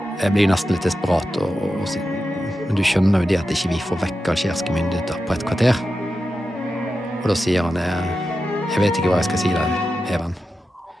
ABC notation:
X:1
M:6/8
L:1/16
Q:3/8=47
K:Ebm
V:1 name="Cello"
G6 D6 | ^D3 F ^F2 _D6 | ^D6 _D2 z4 | G3 A B2 G6 |]
V:2 name="Cello" clef=bass
B,6 A,6 | ^F,6 G,2 A,2 B,2 | A,2 ^F,2 A,2 ^A,2 =B,2 _A,2 | G,12 |]
V:3 name="Cello" clef=bass
z2 G,6 G,4 | ^F,2 F,4 G,2 G,4 | ^A,2 A,6 A,4 | z2 B,4 C2 C4 |]
V:4 name="Cello" clef=bass
E,6 E,6 | =B,,6 _B,,6 | =B,,6 B,,6 | E,6 A,,6 |]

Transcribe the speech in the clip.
jeg blir nesten litt desperat, og, og, og, men du skjønner jo det at ikke vi får vekk algeriske myndigheter på et kvarter. Og da sier han jeg, jeg vet ikke hva jeg skal si deg, Even.